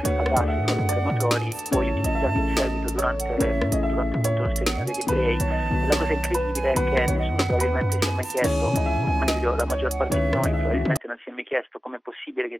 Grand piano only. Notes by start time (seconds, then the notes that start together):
0.05 C#5
0.36 D5
0.48 E5
0.89 D5
1.72 C#5
2.04 D#5
2.15 E5
2.56 D#5
2.98 C#5
3.41 C#5
3.72 D#5
3.83 E5
4.25 C#5
5.09 B4
5.41 C#5
5.50 D#5
5.93 C#5
6.35 B4
6.77 B4
7.08 C#5
7.18 D#5
7.61 B4
8.45 C#5
8.76 D#5
8.86 E5
9.28 D#5
9.70 C#5
10.12 C#5
10.44 D#5
10.53 E5